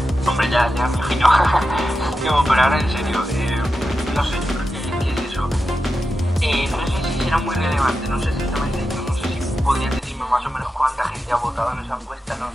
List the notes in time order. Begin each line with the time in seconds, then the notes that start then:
Already playing: C2 G3 C4 D#4 A#4
0.09 kick, closed hi-hat
0.18 snare
0.26 C4 G4 C5, snare, closed hi-hat, shaker
0.34 closed hi-hat
0.43 snare, closed hi-hat
0.51 snare, closed hi-hat
0.60 closed hi-hat, shaker
0.68 closed hi-hat
0.77 closed hi-hat
0.85 snare, closed hi-hat
0.94 C2, kick, closed hi-hat, shaker
1.02 closed hi-hat, shaker
1.11 snare, closed hi-hat
1.19 kick
1.28 closed hi-hat, shaker
1.45 C2, kick, closed hi-hat
1.53 snare
1.62 C2 C4 G4 C5, closed hi-hat, shaker
1.70 closed hi-hat
1.79 C2, snare, closed hi-hat
1.96 closed hi-hat, shaker
2.04 snare
2.12 closed hi-hat
2.21 C4 G4 C5, closed hi-hat
2.29 D#2, kick, snare, closed hi-hat, shaker
2.38 closed hi-hat, shaker
2.46 C2, snare, closed hi-hat
2.63 D#2, closed hi-hat, shaker
2.80 kick, closed hi-hat
2.89 snare, shaker
2.97 closed hi-hat, open hi-hat, shaker
3.06 snare, closed hi-hat
3.14 snare, closed hi-hat
3.23 closed hi-hat, shaker
3.31 C2, closed hi-hat, shaker
3.40 snare
3.48 closed hi-hat
3.57 closed hi-hat
3.65 kick, snare, closed hi-hat, shaker
3.74 snare, closed hi-hat, shaker
3.82 C#2, snare, closed hi-hat
3.90 kick, snare
3.99 snare, closed hi-hat, shaker
4.07 snare
4.16 F1 G#3 C4 F4 C5, kick, closed hi-hat, crash
4.24 snare
4.33 F4 C5 F5, closed hi-hat, shaker
4.41 closed hi-hat
4.50 snare, closed hi-hat
4.67 closed hi-hat, shaker
4.75 snare
4.84 F2, closed hi-hat
4.92 F4 C5 F5
5.01 kick, snare, closed hi-hat, shaker
5.09 snare, shaker
5.18 snare, closed hi-hat
5.34 F1, closed hi-hat, shaker
5.51 kick, closed hi-hat
5.60 snare, shaker
5.68 F4 C5 F5, snare, closed hi-hat, shaker
5.77 closed hi-hat
5.85 snare, closed hi-hat
5.94 snare, closed hi-hat, shaker
6.02 closed hi-hat, shaker
6.11 closed hi-hat
6.19 F2, closed hi-hat
6.28 snare
6.36 kick, closed hi-hat, shaker
6.45 closed hi-hat, shaker
6.53 G1, snare, closed hi-hat
6.62 kick
6.70 snare, closed hi-hat, shaker
6.87 F1, kick, closed hi-hat
6.96 snare
7.04 F4 C5 F5, closed hi-hat, shaker
7.12 closed hi-hat
7.21 snare, closed hi-hat
7.38 closed hi-hat, shaker
7.46 snare
7.55 F2, closed hi-hat
7.63 F4 C5 F5
7.72 kick, snare, closed hi-hat, shaker
7.80 snare, shaker
7.89 snare, closed hi-hat
8.06 F1, closed hi-hat, shaker
8.23 kick, closed hi-hat
8.31 snare, shaker
8.40 F4 C5 F5, closed hi-hat, open hi-hat, shaker
8.48 snare, closed hi-hat
8.57 snare, closed hi-hat
8.65 closed hi-hat, shaker
8.73 snare, closed hi-hat, shaker
8.82 snare
8.90 snare, closed hi-hat
8.99 snare
9.07 kick, closed hi-hat, shaker
9.16 closed hi-hat, shaker
9.24 F2, snare, closed hi-hat
9.33 kick
9.41 snare, closed hi-hat, shaker
9.58 C2 G3 C4 D#4 A#4, kick, closed hi-hat
9.67 snare
9.75 C4 G4 C5, closed hi-hat, shaker
9.84 closed hi-hat
9.92 snare, closed hi-hat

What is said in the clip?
Hombre, ya, ya me imagino. no, pero ahora en serio, eh, no sé, yo creo que, que es eso. Eh, no sé si será muy relevante, no sé exactamente, no, no sé si podrías decirme más o menos cuánta gente ha votado en esa encuesta, ¿no?